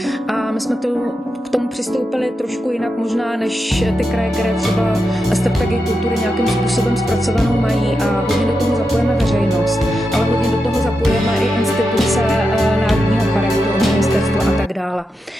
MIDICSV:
0, 0, Header, 1, 6, 480
1, 0, Start_track
1, 0, Tempo, 610998
1, 38, Time_signature, 6, 3, 24, 8
1, 11519, End_track
2, 0, Start_track
2, 0, Title_t, "String section"
2, 0, Program_c, 0, 48
2, 2913, Note_on_c, 0, 64, 49
2, 2915, Note_on_c, 0, 78, 57
2, 2917, Note_on_c, 0, 74, 45
2, 2918, Note_on_c, 0, 69, 42
2, 4344, Note_off_c, 0, 64, 0
2, 4346, Note_off_c, 0, 74, 0
2, 4347, Note_off_c, 0, 69, 0
2, 4360, Note_on_c, 0, 67, 52
2, 4363, Note_on_c, 0, 64, 48
2, 4363, Note_on_c, 0, 71, 46
2, 5783, Note_off_c, 0, 67, 0
2, 5784, Note_off_c, 0, 64, 0
2, 5784, Note_off_c, 0, 71, 0
2, 5791, Note_on_c, 0, 62, 55
2, 5791, Note_on_c, 0, 73, 52
2, 5792, Note_on_c, 0, 71, 55
2, 7200, Note_off_c, 0, 78, 0
2, 7216, Note_off_c, 0, 62, 0
2, 7216, Note_off_c, 0, 71, 0
2, 7222, Note_on_c, 0, 81, 66
2, 7223, Note_on_c, 0, 69, 47
2, 7225, Note_on_c, 0, 64, 56
2, 8656, Note_off_c, 0, 73, 0
2, 8668, Note_off_c, 0, 69, 0
2, 8668, Note_off_c, 0, 81, 0
2, 8669, Note_off_c, 0, 64, 0
2, 8679, Note_on_c, 0, 81, 58
2, 8684, Note_on_c, 0, 69, 56
2, 8684, Note_on_c, 0, 74, 47
2, 8685, Note_on_c, 0, 67, 56
2, 10114, Note_off_c, 0, 67, 0
2, 10114, Note_off_c, 0, 69, 0
2, 10114, Note_off_c, 0, 74, 0
2, 10132, Note_on_c, 0, 76, 52
2, 10134, Note_on_c, 0, 67, 55
2, 10135, Note_on_c, 0, 73, 55
2, 11519, Note_off_c, 0, 67, 0
2, 11519, Note_off_c, 0, 73, 0
2, 11519, Note_off_c, 0, 76, 0
2, 11519, Note_off_c, 0, 81, 0
2, 11519, End_track
3, 0, Start_track
3, 0, Title_t, "Clean electric guitar"
3, 0, Program_c, 1, 27
3, 8683, Note_on_c, 1, 55, 77
3, 8687, Note_on_c, 1, 57, 63
3, 8691, Note_on_c, 1, 62, 71
3, 8695, Note_on_c, 1, 67, 87
3, 8913, Note_off_c, 1, 67, 0
3, 8921, Note_off_c, 1, 62, 0
3, 8922, Note_on_c, 1, 67, 47
3, 8928, Note_off_c, 1, 55, 0
3, 8928, Note_off_c, 1, 57, 0
3, 8930, Note_on_c, 1, 62, 41
3, 8938, Note_on_c, 1, 57, 38
3, 9163, Note_off_c, 1, 57, 0
3, 9166, Note_on_c, 1, 55, 52
3, 9167, Note_off_c, 1, 62, 0
3, 9168, Note_off_c, 1, 67, 0
3, 9173, Note_on_c, 1, 57, 59
3, 9176, Note_on_c, 1, 62, 56
3, 9181, Note_on_c, 1, 67, 55
3, 9398, Note_off_c, 1, 67, 0
3, 9403, Note_off_c, 1, 62, 0
3, 9406, Note_off_c, 1, 57, 0
3, 9407, Note_on_c, 1, 67, 55
3, 9409, Note_off_c, 1, 55, 0
3, 9413, Note_on_c, 1, 62, 54
3, 9416, Note_on_c, 1, 57, 46
3, 9419, Note_on_c, 1, 55, 53
3, 9637, Note_off_c, 1, 55, 0
3, 9643, Note_off_c, 1, 57, 0
3, 9646, Note_on_c, 1, 55, 52
3, 9648, Note_off_c, 1, 62, 0
3, 9650, Note_off_c, 1, 67, 0
3, 9652, Note_on_c, 1, 57, 60
3, 9657, Note_on_c, 1, 62, 57
3, 9662, Note_on_c, 1, 67, 68
3, 9877, Note_off_c, 1, 67, 0
3, 9884, Note_off_c, 1, 62, 0
3, 9886, Note_on_c, 1, 67, 53
3, 9888, Note_off_c, 1, 55, 0
3, 9891, Note_off_c, 1, 57, 0
3, 9894, Note_on_c, 1, 62, 49
3, 9901, Note_on_c, 1, 57, 39
3, 10125, Note_on_c, 1, 45, 74
3, 10127, Note_off_c, 1, 57, 0
3, 10127, Note_off_c, 1, 67, 0
3, 10130, Note_on_c, 1, 52, 85
3, 10130, Note_on_c, 1, 55, 80
3, 10131, Note_off_c, 1, 62, 0
3, 10135, Note_on_c, 1, 61, 85
3, 10138, Note_on_c, 1, 67, 81
3, 10353, Note_off_c, 1, 67, 0
3, 10360, Note_off_c, 1, 61, 0
3, 10362, Note_on_c, 1, 67, 47
3, 10366, Note_off_c, 1, 45, 0
3, 10368, Note_off_c, 1, 52, 0
3, 10368, Note_off_c, 1, 55, 0
3, 10370, Note_on_c, 1, 61, 49
3, 10377, Note_on_c, 1, 55, 45
3, 10597, Note_off_c, 1, 55, 0
3, 10600, Note_on_c, 1, 52, 56
3, 10601, Note_off_c, 1, 61, 0
3, 10603, Note_off_c, 1, 67, 0
3, 10606, Note_on_c, 1, 55, 64
3, 10611, Note_on_c, 1, 61, 59
3, 10617, Note_on_c, 1, 67, 66
3, 10828, Note_off_c, 1, 67, 0
3, 10832, Note_off_c, 1, 61, 0
3, 10833, Note_off_c, 1, 55, 0
3, 10837, Note_on_c, 1, 67, 60
3, 10838, Note_off_c, 1, 52, 0
3, 10842, Note_on_c, 1, 61, 50
3, 10843, Note_on_c, 1, 55, 58
3, 10847, Note_on_c, 1, 52, 56
3, 10850, Note_on_c, 1, 45, 51
3, 11064, Note_off_c, 1, 52, 0
3, 11070, Note_off_c, 1, 55, 0
3, 11074, Note_on_c, 1, 52, 59
3, 11075, Note_off_c, 1, 61, 0
3, 11078, Note_off_c, 1, 67, 0
3, 11079, Note_on_c, 1, 55, 66
3, 11084, Note_off_c, 1, 45, 0
3, 11085, Note_on_c, 1, 61, 63
3, 11089, Note_on_c, 1, 67, 74
3, 11305, Note_off_c, 1, 67, 0
3, 11314, Note_off_c, 1, 61, 0
3, 11314, Note_on_c, 1, 67, 59
3, 11315, Note_off_c, 1, 52, 0
3, 11318, Note_off_c, 1, 55, 0
3, 11323, Note_on_c, 1, 61, 50
3, 11329, Note_on_c, 1, 55, 46
3, 11519, Note_off_c, 1, 55, 0
3, 11519, Note_off_c, 1, 61, 0
3, 11519, Note_off_c, 1, 67, 0
3, 11519, End_track
4, 0, Start_track
4, 0, Title_t, "Grand piano"
4, 0, Program_c, 2, 0
4, 29, Note_on_c, 2, 59, 58
4, 31, Note_on_c, 2, 61, 60
4, 33, Note_on_c, 2, 62, 72
4, 236, Note_off_c, 2, 59, 0
4, 237, Note_off_c, 2, 61, 0
4, 237, Note_off_c, 2, 62, 0
4, 269, Note_on_c, 2, 59, 53
4, 273, Note_on_c, 2, 61, 49
4, 277, Note_on_c, 2, 62, 66
4, 475, Note_off_c, 2, 59, 0
4, 477, Note_off_c, 2, 61, 0
4, 479, Note_off_c, 2, 62, 0
4, 504, Note_on_c, 2, 59, 54
4, 508, Note_on_c, 2, 61, 48
4, 509, Note_on_c, 2, 62, 58
4, 712, Note_off_c, 2, 59, 0
4, 714, Note_off_c, 2, 61, 0
4, 715, Note_off_c, 2, 62, 0
4, 745, Note_on_c, 2, 59, 64
4, 748, Note_on_c, 2, 61, 57
4, 748, Note_on_c, 2, 62, 69
4, 952, Note_off_c, 2, 59, 0
4, 953, Note_off_c, 2, 61, 0
4, 953, Note_off_c, 2, 62, 0
4, 984, Note_on_c, 2, 59, 57
4, 988, Note_on_c, 2, 61, 49
4, 991, Note_on_c, 2, 62, 57
4, 1191, Note_off_c, 2, 59, 0
4, 1193, Note_off_c, 2, 61, 0
4, 1194, Note_off_c, 2, 62, 0
4, 1222, Note_on_c, 2, 59, 53
4, 1225, Note_on_c, 2, 61, 46
4, 1228, Note_on_c, 2, 62, 62
4, 1430, Note_off_c, 2, 59, 0
4, 1431, Note_off_c, 2, 61, 0
4, 1433, Note_off_c, 2, 62, 0
4, 1463, Note_on_c, 2, 57, 63
4, 1463, Note_on_c, 2, 61, 57
4, 1466, Note_on_c, 2, 64, 65
4, 1670, Note_off_c, 2, 57, 0
4, 1670, Note_off_c, 2, 61, 0
4, 1671, Note_off_c, 2, 64, 0
4, 1705, Note_on_c, 2, 57, 50
4, 1709, Note_on_c, 2, 61, 44
4, 1709, Note_on_c, 2, 64, 54
4, 1911, Note_off_c, 2, 57, 0
4, 1913, Note_off_c, 2, 61, 0
4, 1913, Note_off_c, 2, 64, 0
4, 1945, Note_on_c, 2, 57, 52
4, 1947, Note_on_c, 2, 61, 44
4, 1951, Note_on_c, 2, 64, 60
4, 2152, Note_off_c, 2, 57, 0
4, 2153, Note_off_c, 2, 61, 0
4, 2155, Note_off_c, 2, 64, 0
4, 2186, Note_on_c, 2, 57, 59
4, 2187, Note_on_c, 2, 61, 58
4, 2192, Note_on_c, 2, 64, 70
4, 2393, Note_off_c, 2, 57, 0
4, 2394, Note_off_c, 2, 61, 0
4, 2397, Note_off_c, 2, 64, 0
4, 2428, Note_on_c, 2, 57, 56
4, 2430, Note_on_c, 2, 61, 45
4, 2431, Note_on_c, 2, 64, 60
4, 2636, Note_off_c, 2, 57, 0
4, 2637, Note_off_c, 2, 61, 0
4, 2637, Note_off_c, 2, 64, 0
4, 2669, Note_on_c, 2, 57, 53
4, 2673, Note_on_c, 2, 61, 47
4, 2674, Note_on_c, 2, 64, 58
4, 2878, Note_off_c, 2, 57, 0
4, 2879, Note_off_c, 2, 61, 0
4, 2880, Note_off_c, 2, 64, 0
4, 2911, Note_on_c, 2, 54, 61
4, 2914, Note_on_c, 2, 62, 53
4, 2917, Note_on_c, 2, 64, 69
4, 3119, Note_off_c, 2, 54, 0
4, 3121, Note_off_c, 2, 62, 0
4, 3123, Note_off_c, 2, 64, 0
4, 3155, Note_on_c, 2, 54, 51
4, 3157, Note_on_c, 2, 62, 48
4, 3161, Note_on_c, 2, 64, 60
4, 3362, Note_off_c, 2, 54, 0
4, 3363, Note_off_c, 2, 62, 0
4, 3364, Note_off_c, 2, 64, 0
4, 3399, Note_on_c, 2, 54, 53
4, 3401, Note_on_c, 2, 62, 46
4, 3402, Note_on_c, 2, 64, 53
4, 3603, Note_off_c, 2, 54, 0
4, 3604, Note_off_c, 2, 62, 0
4, 3604, Note_off_c, 2, 64, 0
4, 3633, Note_on_c, 2, 54, 60
4, 3635, Note_on_c, 2, 62, 57
4, 3637, Note_on_c, 2, 64, 67
4, 3840, Note_off_c, 2, 54, 0
4, 3841, Note_off_c, 2, 62, 0
4, 3842, Note_off_c, 2, 64, 0
4, 3876, Note_on_c, 2, 54, 55
4, 3881, Note_on_c, 2, 62, 57
4, 3882, Note_on_c, 2, 64, 63
4, 4081, Note_off_c, 2, 54, 0
4, 4084, Note_off_c, 2, 62, 0
4, 4084, Note_off_c, 2, 64, 0
4, 4115, Note_on_c, 2, 54, 54
4, 4120, Note_on_c, 2, 62, 44
4, 4121, Note_on_c, 2, 64, 58
4, 4321, Note_off_c, 2, 54, 0
4, 4323, Note_off_c, 2, 62, 0
4, 4324, Note_off_c, 2, 64, 0
4, 4353, Note_on_c, 2, 55, 63
4, 4357, Note_on_c, 2, 64, 61
4, 4358, Note_on_c, 2, 66, 65
4, 4560, Note_off_c, 2, 55, 0
4, 4562, Note_off_c, 2, 64, 0
4, 4563, Note_off_c, 2, 66, 0
4, 4593, Note_on_c, 2, 55, 54
4, 4595, Note_on_c, 2, 64, 49
4, 4596, Note_on_c, 2, 66, 58
4, 4800, Note_off_c, 2, 55, 0
4, 4801, Note_off_c, 2, 64, 0
4, 4801, Note_off_c, 2, 66, 0
4, 4833, Note_on_c, 2, 55, 55
4, 4837, Note_on_c, 2, 64, 50
4, 4838, Note_on_c, 2, 66, 57
4, 5039, Note_off_c, 2, 55, 0
4, 5041, Note_off_c, 2, 64, 0
4, 5042, Note_off_c, 2, 66, 0
4, 5075, Note_on_c, 2, 55, 61
4, 5077, Note_on_c, 2, 64, 55
4, 5078, Note_on_c, 2, 66, 73
4, 5280, Note_off_c, 2, 55, 0
4, 5280, Note_off_c, 2, 64, 0
4, 5281, Note_off_c, 2, 66, 0
4, 5317, Note_on_c, 2, 55, 58
4, 5319, Note_on_c, 2, 64, 50
4, 5320, Note_on_c, 2, 66, 69
4, 5520, Note_off_c, 2, 55, 0
4, 5521, Note_off_c, 2, 64, 0
4, 5522, Note_off_c, 2, 66, 0
4, 5550, Note_on_c, 2, 55, 55
4, 5554, Note_on_c, 2, 66, 62
4, 5555, Note_on_c, 2, 64, 49
4, 5756, Note_off_c, 2, 55, 0
4, 5759, Note_off_c, 2, 64, 0
4, 5759, Note_off_c, 2, 66, 0
4, 5790, Note_on_c, 2, 50, 69
4, 5793, Note_on_c, 2, 59, 67
4, 5794, Note_on_c, 2, 61, 74
4, 5996, Note_off_c, 2, 50, 0
4, 5998, Note_off_c, 2, 59, 0
4, 5998, Note_off_c, 2, 61, 0
4, 6028, Note_on_c, 2, 50, 61
4, 6028, Note_on_c, 2, 59, 53
4, 6032, Note_on_c, 2, 61, 65
4, 6235, Note_off_c, 2, 50, 0
4, 6235, Note_off_c, 2, 59, 0
4, 6237, Note_off_c, 2, 61, 0
4, 6266, Note_on_c, 2, 50, 50
4, 6269, Note_on_c, 2, 59, 52
4, 6269, Note_on_c, 2, 61, 58
4, 6473, Note_off_c, 2, 50, 0
4, 6475, Note_off_c, 2, 59, 0
4, 6475, Note_off_c, 2, 61, 0
4, 6505, Note_on_c, 2, 50, 66
4, 6510, Note_on_c, 2, 59, 60
4, 6512, Note_on_c, 2, 61, 67
4, 6713, Note_off_c, 2, 50, 0
4, 6715, Note_off_c, 2, 59, 0
4, 6716, Note_off_c, 2, 61, 0
4, 6753, Note_on_c, 2, 50, 64
4, 6753, Note_on_c, 2, 59, 55
4, 6755, Note_on_c, 2, 61, 64
4, 6956, Note_off_c, 2, 50, 0
4, 6956, Note_off_c, 2, 59, 0
4, 6957, Note_off_c, 2, 61, 0
4, 6986, Note_on_c, 2, 50, 55
4, 6988, Note_on_c, 2, 59, 48
4, 6992, Note_on_c, 2, 61, 64
4, 7192, Note_off_c, 2, 50, 0
4, 7193, Note_off_c, 2, 59, 0
4, 7195, Note_off_c, 2, 61, 0
4, 7227, Note_on_c, 2, 52, 66
4, 7230, Note_on_c, 2, 57, 61
4, 7232, Note_on_c, 2, 61, 78
4, 7433, Note_off_c, 2, 52, 0
4, 7435, Note_off_c, 2, 57, 0
4, 7436, Note_off_c, 2, 61, 0
4, 7469, Note_on_c, 2, 52, 56
4, 7473, Note_on_c, 2, 57, 48
4, 7476, Note_on_c, 2, 61, 59
4, 7675, Note_off_c, 2, 52, 0
4, 7677, Note_off_c, 2, 57, 0
4, 7679, Note_off_c, 2, 61, 0
4, 7708, Note_on_c, 2, 52, 50
4, 7710, Note_on_c, 2, 57, 49
4, 7712, Note_on_c, 2, 61, 49
4, 7917, Note_off_c, 2, 52, 0
4, 7918, Note_off_c, 2, 57, 0
4, 7919, Note_off_c, 2, 61, 0
4, 7949, Note_on_c, 2, 52, 59
4, 7954, Note_on_c, 2, 57, 57
4, 7956, Note_on_c, 2, 61, 65
4, 8159, Note_off_c, 2, 52, 0
4, 8162, Note_off_c, 2, 57, 0
4, 8163, Note_off_c, 2, 61, 0
4, 8200, Note_on_c, 2, 52, 49
4, 8202, Note_on_c, 2, 61, 62
4, 8203, Note_on_c, 2, 57, 55
4, 8406, Note_off_c, 2, 52, 0
4, 8407, Note_off_c, 2, 61, 0
4, 8408, Note_off_c, 2, 57, 0
4, 8440, Note_on_c, 2, 52, 51
4, 8444, Note_on_c, 2, 57, 44
4, 8446, Note_on_c, 2, 61, 57
4, 8648, Note_off_c, 2, 52, 0
4, 8650, Note_off_c, 2, 57, 0
4, 8651, Note_off_c, 2, 61, 0
4, 8683, Note_on_c, 2, 55, 69
4, 8685, Note_on_c, 2, 57, 66
4, 8687, Note_on_c, 2, 62, 80
4, 8890, Note_off_c, 2, 55, 0
4, 8892, Note_off_c, 2, 57, 0
4, 8893, Note_off_c, 2, 62, 0
4, 8928, Note_on_c, 2, 55, 59
4, 8930, Note_on_c, 2, 57, 52
4, 8935, Note_on_c, 2, 62, 66
4, 9133, Note_off_c, 2, 55, 0
4, 9134, Note_off_c, 2, 57, 0
4, 9137, Note_off_c, 2, 62, 0
4, 9168, Note_on_c, 2, 55, 57
4, 9171, Note_on_c, 2, 57, 52
4, 9175, Note_on_c, 2, 62, 61
4, 9373, Note_off_c, 2, 55, 0
4, 9375, Note_off_c, 2, 57, 0
4, 9377, Note_off_c, 2, 62, 0
4, 9411, Note_on_c, 2, 55, 70
4, 9411, Note_on_c, 2, 57, 56
4, 9415, Note_on_c, 2, 62, 75
4, 9614, Note_off_c, 2, 57, 0
4, 9615, Note_off_c, 2, 55, 0
4, 9617, Note_off_c, 2, 62, 0
4, 9654, Note_on_c, 2, 57, 59
4, 9655, Note_on_c, 2, 55, 62
4, 9658, Note_on_c, 2, 62, 74
4, 9855, Note_off_c, 2, 57, 0
4, 9856, Note_off_c, 2, 55, 0
4, 9857, Note_off_c, 2, 62, 0
4, 9888, Note_on_c, 2, 55, 62
4, 9889, Note_on_c, 2, 57, 51
4, 9892, Note_on_c, 2, 62, 63
4, 10092, Note_off_c, 2, 55, 0
4, 10092, Note_off_c, 2, 57, 0
4, 10093, Note_off_c, 2, 62, 0
4, 10124, Note_on_c, 2, 55, 66
4, 10124, Note_on_c, 2, 57, 63
4, 10127, Note_on_c, 2, 61, 82
4, 10328, Note_off_c, 2, 55, 0
4, 10328, Note_off_c, 2, 57, 0
4, 10330, Note_off_c, 2, 61, 0
4, 10363, Note_on_c, 2, 55, 59
4, 10365, Note_on_c, 2, 57, 55
4, 10367, Note_on_c, 2, 61, 69
4, 10566, Note_off_c, 2, 55, 0
4, 10568, Note_off_c, 2, 57, 0
4, 10568, Note_off_c, 2, 61, 0
4, 10601, Note_on_c, 2, 55, 59
4, 10602, Note_on_c, 2, 57, 56
4, 10605, Note_on_c, 2, 61, 64
4, 10804, Note_off_c, 2, 55, 0
4, 10805, Note_off_c, 2, 57, 0
4, 10806, Note_off_c, 2, 61, 0
4, 10839, Note_on_c, 2, 55, 65
4, 10841, Note_on_c, 2, 57, 61
4, 10842, Note_on_c, 2, 61, 72
4, 11042, Note_off_c, 2, 55, 0
4, 11043, Note_off_c, 2, 57, 0
4, 11044, Note_off_c, 2, 61, 0
4, 11080, Note_on_c, 2, 55, 68
4, 11082, Note_on_c, 2, 57, 63
4, 11085, Note_on_c, 2, 61, 72
4, 11282, Note_off_c, 2, 55, 0
4, 11283, Note_off_c, 2, 57, 0
4, 11284, Note_off_c, 2, 61, 0
4, 11318, Note_on_c, 2, 55, 63
4, 11323, Note_on_c, 2, 57, 62
4, 11326, Note_on_c, 2, 61, 66
4, 11519, Note_off_c, 2, 55, 0
4, 11519, Note_off_c, 2, 57, 0
4, 11519, Note_off_c, 2, 61, 0
4, 11519, End_track
5, 0, Start_track
5, 0, Title_t, "Fingered electric bass"
5, 0, Program_c, 3, 33
5, 2919, Note_on_c, 3, 38, 92
5, 3610, Note_off_c, 3, 38, 0
5, 3649, Note_on_c, 3, 33, 67
5, 4096, Note_off_c, 3, 33, 0
5, 4124, Note_on_c, 3, 35, 74
5, 4348, Note_off_c, 3, 35, 0
5, 4360, Note_on_c, 3, 40, 76
5, 5048, Note_off_c, 3, 40, 0
5, 5081, Note_on_c, 3, 35, 80
5, 5530, Note_off_c, 3, 35, 0
5, 5560, Note_on_c, 3, 30, 70
5, 5784, Note_off_c, 3, 30, 0
5, 5799, Note_on_c, 3, 35, 84
5, 6485, Note_off_c, 3, 35, 0
5, 6516, Note_on_c, 3, 30, 64
5, 6966, Note_off_c, 3, 30, 0
5, 6999, Note_on_c, 3, 28, 78
5, 7222, Note_off_c, 3, 28, 0
5, 7231, Note_on_c, 3, 33, 87
5, 7926, Note_off_c, 3, 33, 0
5, 7958, Note_on_c, 3, 28, 64
5, 8416, Note_off_c, 3, 28, 0
5, 8447, Note_on_c, 3, 38, 68
5, 8675, Note_off_c, 3, 38, 0
5, 8683, Note_on_c, 3, 31, 85
5, 9379, Note_off_c, 3, 31, 0
5, 9411, Note_on_c, 3, 28, 71
5, 9862, Note_off_c, 3, 28, 0
5, 9894, Note_on_c, 3, 28, 74
5, 10117, Note_off_c, 3, 28, 0
5, 10130, Note_on_c, 3, 33, 90
5, 10812, Note_off_c, 3, 33, 0
5, 10848, Note_on_c, 3, 28, 80
5, 11293, Note_off_c, 3, 28, 0
5, 11322, Note_on_c, 3, 37, 93
5, 11519, Note_off_c, 3, 37, 0
5, 11519, End_track
6, 0, Start_track
6, 0, Title_t, "Drums"
6, 2919, Note_on_c, 9, 36, 72
6, 2921, Note_on_c, 9, 42, 68
6, 2997, Note_off_c, 9, 36, 0
6, 2999, Note_off_c, 9, 42, 0
6, 3164, Note_on_c, 9, 42, 35
6, 3242, Note_off_c, 9, 42, 0
6, 3404, Note_on_c, 9, 42, 49
6, 3483, Note_off_c, 9, 42, 0
6, 3640, Note_on_c, 9, 42, 70
6, 3654, Note_on_c, 9, 37, 88
6, 3718, Note_off_c, 9, 42, 0
6, 3733, Note_off_c, 9, 37, 0
6, 3888, Note_on_c, 9, 42, 43
6, 3967, Note_off_c, 9, 42, 0
6, 4118, Note_on_c, 9, 42, 48
6, 4196, Note_off_c, 9, 42, 0
6, 4360, Note_on_c, 9, 36, 71
6, 4360, Note_on_c, 9, 42, 67
6, 4439, Note_off_c, 9, 36, 0
6, 4439, Note_off_c, 9, 42, 0
6, 4604, Note_on_c, 9, 42, 38
6, 4682, Note_off_c, 9, 42, 0
6, 4842, Note_on_c, 9, 42, 53
6, 4921, Note_off_c, 9, 42, 0
6, 5078, Note_on_c, 9, 42, 69
6, 5093, Note_on_c, 9, 37, 83
6, 5157, Note_off_c, 9, 42, 0
6, 5171, Note_off_c, 9, 37, 0
6, 5327, Note_on_c, 9, 42, 44
6, 5405, Note_off_c, 9, 42, 0
6, 5557, Note_on_c, 9, 42, 55
6, 5636, Note_off_c, 9, 42, 0
6, 5797, Note_on_c, 9, 36, 82
6, 5798, Note_on_c, 9, 42, 62
6, 5876, Note_off_c, 9, 36, 0
6, 5877, Note_off_c, 9, 42, 0
6, 6042, Note_on_c, 9, 42, 41
6, 6121, Note_off_c, 9, 42, 0
6, 6281, Note_on_c, 9, 42, 53
6, 6360, Note_off_c, 9, 42, 0
6, 6513, Note_on_c, 9, 42, 70
6, 6527, Note_on_c, 9, 37, 80
6, 6591, Note_off_c, 9, 42, 0
6, 6606, Note_off_c, 9, 37, 0
6, 6758, Note_on_c, 9, 42, 45
6, 6837, Note_off_c, 9, 42, 0
6, 6986, Note_on_c, 9, 42, 58
6, 7065, Note_off_c, 9, 42, 0
6, 7227, Note_on_c, 9, 42, 65
6, 7230, Note_on_c, 9, 36, 78
6, 7306, Note_off_c, 9, 42, 0
6, 7309, Note_off_c, 9, 36, 0
6, 7469, Note_on_c, 9, 42, 38
6, 7548, Note_off_c, 9, 42, 0
6, 7710, Note_on_c, 9, 36, 74
6, 7711, Note_on_c, 9, 42, 57
6, 7789, Note_off_c, 9, 36, 0
6, 7789, Note_off_c, 9, 42, 0
6, 7949, Note_on_c, 9, 42, 71
6, 7963, Note_on_c, 9, 37, 86
6, 8027, Note_off_c, 9, 42, 0
6, 8042, Note_off_c, 9, 37, 0
6, 8198, Note_on_c, 9, 42, 46
6, 8276, Note_off_c, 9, 42, 0
6, 8434, Note_on_c, 9, 42, 49
6, 8512, Note_off_c, 9, 42, 0
6, 8678, Note_on_c, 9, 49, 71
6, 8682, Note_on_c, 9, 36, 81
6, 8757, Note_off_c, 9, 49, 0
6, 8761, Note_off_c, 9, 36, 0
6, 8925, Note_on_c, 9, 42, 39
6, 9004, Note_off_c, 9, 42, 0
6, 9167, Note_on_c, 9, 42, 53
6, 9246, Note_off_c, 9, 42, 0
6, 9405, Note_on_c, 9, 42, 76
6, 9420, Note_on_c, 9, 38, 88
6, 9484, Note_off_c, 9, 42, 0
6, 9498, Note_off_c, 9, 38, 0
6, 9653, Note_on_c, 9, 42, 44
6, 9732, Note_off_c, 9, 42, 0
6, 9883, Note_on_c, 9, 42, 61
6, 9961, Note_off_c, 9, 42, 0
6, 10127, Note_on_c, 9, 42, 68
6, 10128, Note_on_c, 9, 36, 88
6, 10206, Note_off_c, 9, 42, 0
6, 10207, Note_off_c, 9, 36, 0
6, 10369, Note_on_c, 9, 42, 43
6, 10447, Note_off_c, 9, 42, 0
6, 10606, Note_on_c, 9, 42, 61
6, 10684, Note_off_c, 9, 42, 0
6, 10840, Note_on_c, 9, 42, 74
6, 10854, Note_on_c, 9, 38, 95
6, 10918, Note_off_c, 9, 42, 0
6, 10933, Note_off_c, 9, 38, 0
6, 11080, Note_on_c, 9, 42, 50
6, 11159, Note_off_c, 9, 42, 0
6, 11314, Note_on_c, 9, 42, 55
6, 11392, Note_off_c, 9, 42, 0
6, 11519, End_track
0, 0, End_of_file